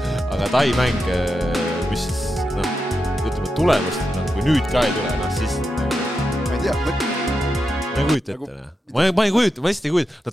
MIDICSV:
0, 0, Header, 1, 5, 480
1, 0, Start_track
1, 0, Key_signature, 3, "minor"
1, 0, Tempo, 545455
1, 883, Time_signature, 4, 2, 24, 8
1, 7169, End_track
2, 0, Start_track
2, 0, Title_t, "Analog polysynth"
2, 0, Program_c, 0, 90
2, 879, Note_on_c, 0, 66, 76
2, 879, Note_on_c, 0, 73, 84
2, 880, Note_on_c, 0, 68, 70
2, 880, Note_on_c, 0, 69, 70
2, 2052, Note_off_c, 0, 66, 0
2, 2052, Note_off_c, 0, 68, 0
2, 2052, Note_off_c, 0, 69, 0
2, 2052, Note_off_c, 0, 73, 0
2, 2078, Note_on_c, 0, 78, 99
2, 2079, Note_on_c, 0, 68, 81
2, 2079, Note_on_c, 0, 69, 83
2, 2080, Note_on_c, 0, 66, 87
2, 2772, Note_off_c, 0, 66, 0
2, 2772, Note_off_c, 0, 68, 0
2, 2772, Note_off_c, 0, 69, 0
2, 2772, Note_off_c, 0, 78, 0
2, 2801, Note_on_c, 0, 66, 75
2, 2801, Note_on_c, 0, 68, 68
2, 2802, Note_on_c, 0, 69, 70
2, 2802, Note_on_c, 0, 73, 82
2, 3973, Note_off_c, 0, 66, 0
2, 3973, Note_off_c, 0, 68, 0
2, 3973, Note_off_c, 0, 69, 0
2, 3973, Note_off_c, 0, 73, 0
2, 4002, Note_on_c, 0, 66, 90
2, 4002, Note_on_c, 0, 68, 83
2, 4002, Note_on_c, 0, 69, 83
2, 4002, Note_on_c, 0, 78, 102
2, 4693, Note_off_c, 0, 66, 0
2, 4693, Note_off_c, 0, 69, 0
2, 4693, Note_off_c, 0, 78, 0
2, 4694, Note_off_c, 0, 68, 0
2, 4721, Note_on_c, 0, 65, 79
2, 4721, Note_on_c, 0, 68, 70
2, 4721, Note_on_c, 0, 71, 70
2, 4721, Note_on_c, 0, 73, 85
2, 5893, Note_off_c, 0, 65, 0
2, 5893, Note_off_c, 0, 68, 0
2, 5893, Note_off_c, 0, 71, 0
2, 5893, Note_off_c, 0, 73, 0
2, 5921, Note_on_c, 0, 65, 93
2, 5921, Note_on_c, 0, 71, 82
2, 5921, Note_on_c, 0, 77, 98
2, 5922, Note_on_c, 0, 68, 83
2, 6613, Note_off_c, 0, 65, 0
2, 6613, Note_off_c, 0, 71, 0
2, 6613, Note_off_c, 0, 77, 0
2, 6614, Note_off_c, 0, 68, 0
2, 6641, Note_on_c, 0, 68, 73
2, 6641, Note_on_c, 0, 71, 69
2, 6642, Note_on_c, 0, 65, 77
2, 6642, Note_on_c, 0, 73, 85
2, 7169, Note_off_c, 0, 65, 0
2, 7169, Note_off_c, 0, 68, 0
2, 7169, Note_off_c, 0, 71, 0
2, 7169, Note_off_c, 0, 73, 0
2, 7169, End_track
3, 0, Start_track
3, 0, Title_t, "Analog synth pad"
3, 0, Program_c, 1, 89
3, 0, Note_on_c, 1, 52, 79
3, 0, Note_on_c, 1, 59, 72
3, 0, Note_on_c, 1, 68, 72
3, 0, Note_on_c, 1, 75, 85
3, 848, Note_off_c, 1, 59, 0
3, 864, Note_off_c, 1, 52, 0
3, 864, Note_off_c, 1, 68, 0
3, 864, Note_off_c, 1, 75, 0
3, 881, Note_on_c, 1, 57, 72
3, 881, Note_on_c, 1, 66, 69
3, 882, Note_on_c, 1, 49, 76
3, 882, Note_on_c, 1, 80, 87
3, 4686, Note_off_c, 1, 57, 0
3, 4686, Note_off_c, 1, 66, 0
3, 4721, Note_on_c, 1, 59, 71
3, 4721, Note_on_c, 1, 65, 70
3, 7169, Note_off_c, 1, 49, 0
3, 7169, Note_off_c, 1, 59, 0
3, 7169, Note_off_c, 1, 65, 0
3, 7169, Note_off_c, 1, 80, 0
3, 7169, End_track
4, 0, Start_track
4, 0, Title_t, "Analog synth bass"
4, 0, Program_c, 2, 38
4, 41, Note_on_c, 2, 35, 74
4, 148, Note_off_c, 2, 35, 0
4, 280, Note_on_c, 2, 28, 81
4, 388, Note_off_c, 2, 28, 0
4, 640, Note_on_c, 2, 35, 94
4, 748, Note_off_c, 2, 35, 0
4, 760, Note_on_c, 2, 28, 81
4, 867, Note_off_c, 2, 28, 0
4, 1001, Note_on_c, 2, 30, 77
4, 1108, Note_off_c, 2, 30, 0
4, 1240, Note_on_c, 2, 30, 81
4, 1347, Note_off_c, 2, 30, 0
4, 1601, Note_on_c, 2, 30, 91
4, 1708, Note_off_c, 2, 30, 0
4, 1723, Note_on_c, 2, 30, 80
4, 1829, Note_off_c, 2, 30, 0
4, 1963, Note_on_c, 2, 30, 75
4, 2069, Note_off_c, 2, 30, 0
4, 2203, Note_on_c, 2, 30, 80
4, 2309, Note_off_c, 2, 30, 0
4, 2561, Note_on_c, 2, 30, 95
4, 2668, Note_off_c, 2, 30, 0
4, 2682, Note_on_c, 2, 30, 79
4, 2788, Note_off_c, 2, 30, 0
4, 2923, Note_on_c, 2, 30, 76
4, 3029, Note_off_c, 2, 30, 0
4, 3161, Note_on_c, 2, 30, 78
4, 3268, Note_off_c, 2, 30, 0
4, 3522, Note_on_c, 2, 30, 90
4, 3629, Note_off_c, 2, 30, 0
4, 3643, Note_on_c, 2, 30, 81
4, 3749, Note_off_c, 2, 30, 0
4, 3882, Note_on_c, 2, 30, 77
4, 3988, Note_off_c, 2, 30, 0
4, 4123, Note_on_c, 2, 30, 78
4, 4229, Note_off_c, 2, 30, 0
4, 4483, Note_on_c, 2, 30, 93
4, 4589, Note_off_c, 2, 30, 0
4, 4602, Note_on_c, 2, 30, 78
4, 4709, Note_off_c, 2, 30, 0
4, 4840, Note_on_c, 2, 37, 77
4, 4948, Note_off_c, 2, 37, 0
4, 5081, Note_on_c, 2, 37, 84
4, 5188, Note_off_c, 2, 37, 0
4, 5441, Note_on_c, 2, 37, 94
4, 5548, Note_off_c, 2, 37, 0
4, 5562, Note_on_c, 2, 37, 81
4, 5669, Note_off_c, 2, 37, 0
4, 5802, Note_on_c, 2, 37, 75
4, 5908, Note_off_c, 2, 37, 0
4, 6041, Note_on_c, 2, 37, 79
4, 6148, Note_off_c, 2, 37, 0
4, 6400, Note_on_c, 2, 37, 97
4, 6507, Note_off_c, 2, 37, 0
4, 6522, Note_on_c, 2, 37, 80
4, 6629, Note_off_c, 2, 37, 0
4, 6761, Note_on_c, 2, 37, 78
4, 6868, Note_off_c, 2, 37, 0
4, 7002, Note_on_c, 2, 37, 83
4, 7108, Note_off_c, 2, 37, 0
4, 7169, End_track
5, 0, Start_track
5, 0, Title_t, "Drums"
5, 43, Note_on_c, 9, 42, 39
5, 131, Note_off_c, 9, 42, 0
5, 162, Note_on_c, 9, 36, 96
5, 163, Note_on_c, 9, 42, 63
5, 250, Note_off_c, 9, 36, 0
5, 251, Note_off_c, 9, 42, 0
5, 282, Note_on_c, 9, 42, 39
5, 370, Note_off_c, 9, 42, 0
5, 403, Note_on_c, 9, 38, 60
5, 403, Note_on_c, 9, 42, 94
5, 491, Note_off_c, 9, 38, 0
5, 491, Note_off_c, 9, 42, 0
5, 522, Note_on_c, 9, 38, 59
5, 522, Note_on_c, 9, 42, 39
5, 610, Note_off_c, 9, 38, 0
5, 610, Note_off_c, 9, 42, 0
5, 642, Note_on_c, 9, 38, 85
5, 642, Note_on_c, 9, 42, 68
5, 730, Note_off_c, 9, 38, 0
5, 730, Note_off_c, 9, 42, 0
5, 762, Note_on_c, 9, 38, 82
5, 762, Note_on_c, 9, 42, 39
5, 850, Note_off_c, 9, 38, 0
5, 850, Note_off_c, 9, 42, 0
5, 881, Note_on_c, 9, 36, 111
5, 881, Note_on_c, 9, 42, 90
5, 969, Note_off_c, 9, 36, 0
5, 969, Note_off_c, 9, 42, 0
5, 1001, Note_on_c, 9, 42, 40
5, 1089, Note_off_c, 9, 42, 0
5, 1121, Note_on_c, 9, 42, 66
5, 1209, Note_off_c, 9, 42, 0
5, 1239, Note_on_c, 9, 42, 40
5, 1327, Note_off_c, 9, 42, 0
5, 1361, Note_on_c, 9, 38, 110
5, 1361, Note_on_c, 9, 42, 90
5, 1449, Note_off_c, 9, 38, 0
5, 1449, Note_off_c, 9, 42, 0
5, 1480, Note_on_c, 9, 42, 42
5, 1568, Note_off_c, 9, 42, 0
5, 1600, Note_on_c, 9, 42, 38
5, 1688, Note_off_c, 9, 42, 0
5, 1720, Note_on_c, 9, 42, 39
5, 1808, Note_off_c, 9, 42, 0
5, 1840, Note_on_c, 9, 42, 93
5, 1842, Note_on_c, 9, 36, 111
5, 1928, Note_off_c, 9, 42, 0
5, 1930, Note_off_c, 9, 36, 0
5, 1961, Note_on_c, 9, 42, 40
5, 2049, Note_off_c, 9, 42, 0
5, 2080, Note_on_c, 9, 42, 67
5, 2082, Note_on_c, 9, 36, 96
5, 2168, Note_off_c, 9, 42, 0
5, 2170, Note_off_c, 9, 36, 0
5, 2202, Note_on_c, 9, 42, 40
5, 2290, Note_off_c, 9, 42, 0
5, 2320, Note_on_c, 9, 38, 115
5, 2320, Note_on_c, 9, 42, 91
5, 2408, Note_off_c, 9, 38, 0
5, 2408, Note_off_c, 9, 42, 0
5, 2440, Note_on_c, 9, 42, 40
5, 2528, Note_off_c, 9, 42, 0
5, 2561, Note_on_c, 9, 42, 69
5, 2649, Note_off_c, 9, 42, 0
5, 2680, Note_on_c, 9, 42, 41
5, 2768, Note_off_c, 9, 42, 0
5, 2800, Note_on_c, 9, 42, 92
5, 2802, Note_on_c, 9, 36, 118
5, 2888, Note_off_c, 9, 42, 0
5, 2890, Note_off_c, 9, 36, 0
5, 2920, Note_on_c, 9, 42, 40
5, 3008, Note_off_c, 9, 42, 0
5, 3040, Note_on_c, 9, 42, 67
5, 3128, Note_off_c, 9, 42, 0
5, 3161, Note_on_c, 9, 42, 38
5, 3249, Note_off_c, 9, 42, 0
5, 3281, Note_on_c, 9, 38, 116
5, 3281, Note_on_c, 9, 42, 91
5, 3369, Note_off_c, 9, 38, 0
5, 3369, Note_off_c, 9, 42, 0
5, 3401, Note_on_c, 9, 42, 41
5, 3489, Note_off_c, 9, 42, 0
5, 3521, Note_on_c, 9, 42, 37
5, 3609, Note_off_c, 9, 42, 0
5, 3642, Note_on_c, 9, 42, 42
5, 3730, Note_off_c, 9, 42, 0
5, 3762, Note_on_c, 9, 42, 93
5, 3763, Note_on_c, 9, 36, 116
5, 3850, Note_off_c, 9, 42, 0
5, 3851, Note_off_c, 9, 36, 0
5, 3882, Note_on_c, 9, 42, 41
5, 3970, Note_off_c, 9, 42, 0
5, 4002, Note_on_c, 9, 36, 103
5, 4003, Note_on_c, 9, 42, 67
5, 4090, Note_off_c, 9, 36, 0
5, 4091, Note_off_c, 9, 42, 0
5, 4123, Note_on_c, 9, 42, 42
5, 4211, Note_off_c, 9, 42, 0
5, 4242, Note_on_c, 9, 38, 122
5, 4242, Note_on_c, 9, 42, 96
5, 4330, Note_off_c, 9, 38, 0
5, 4330, Note_off_c, 9, 42, 0
5, 4363, Note_on_c, 9, 42, 41
5, 4451, Note_off_c, 9, 42, 0
5, 4482, Note_on_c, 9, 42, 68
5, 4483, Note_on_c, 9, 36, 60
5, 4570, Note_off_c, 9, 42, 0
5, 4571, Note_off_c, 9, 36, 0
5, 4602, Note_on_c, 9, 42, 40
5, 4690, Note_off_c, 9, 42, 0
5, 4722, Note_on_c, 9, 42, 92
5, 4723, Note_on_c, 9, 36, 123
5, 4810, Note_off_c, 9, 42, 0
5, 4811, Note_off_c, 9, 36, 0
5, 4842, Note_on_c, 9, 42, 40
5, 4930, Note_off_c, 9, 42, 0
5, 4961, Note_on_c, 9, 42, 68
5, 5049, Note_off_c, 9, 42, 0
5, 5082, Note_on_c, 9, 42, 39
5, 5170, Note_off_c, 9, 42, 0
5, 5201, Note_on_c, 9, 38, 120
5, 5201, Note_on_c, 9, 42, 89
5, 5289, Note_off_c, 9, 38, 0
5, 5289, Note_off_c, 9, 42, 0
5, 5322, Note_on_c, 9, 42, 41
5, 5410, Note_off_c, 9, 42, 0
5, 5443, Note_on_c, 9, 42, 36
5, 5531, Note_off_c, 9, 42, 0
5, 5563, Note_on_c, 9, 42, 40
5, 5651, Note_off_c, 9, 42, 0
5, 5682, Note_on_c, 9, 42, 94
5, 5683, Note_on_c, 9, 36, 122
5, 5770, Note_off_c, 9, 42, 0
5, 5771, Note_off_c, 9, 36, 0
5, 5803, Note_on_c, 9, 42, 40
5, 5891, Note_off_c, 9, 42, 0
5, 5922, Note_on_c, 9, 42, 68
5, 5923, Note_on_c, 9, 36, 108
5, 6010, Note_off_c, 9, 42, 0
5, 6011, Note_off_c, 9, 36, 0
5, 6043, Note_on_c, 9, 42, 41
5, 6131, Note_off_c, 9, 42, 0
5, 6162, Note_on_c, 9, 38, 125
5, 6162, Note_on_c, 9, 42, 95
5, 6250, Note_off_c, 9, 38, 0
5, 6250, Note_off_c, 9, 42, 0
5, 6282, Note_on_c, 9, 42, 40
5, 6370, Note_off_c, 9, 42, 0
5, 6403, Note_on_c, 9, 42, 68
5, 6491, Note_off_c, 9, 42, 0
5, 6522, Note_on_c, 9, 42, 41
5, 6610, Note_off_c, 9, 42, 0
5, 6642, Note_on_c, 9, 36, 121
5, 6642, Note_on_c, 9, 42, 87
5, 6730, Note_off_c, 9, 36, 0
5, 6730, Note_off_c, 9, 42, 0
5, 6761, Note_on_c, 9, 42, 40
5, 6849, Note_off_c, 9, 42, 0
5, 6881, Note_on_c, 9, 42, 66
5, 6969, Note_off_c, 9, 42, 0
5, 7001, Note_on_c, 9, 42, 38
5, 7089, Note_off_c, 9, 42, 0
5, 7121, Note_on_c, 9, 38, 121
5, 7121, Note_on_c, 9, 42, 88
5, 7169, Note_off_c, 9, 38, 0
5, 7169, Note_off_c, 9, 42, 0
5, 7169, End_track
0, 0, End_of_file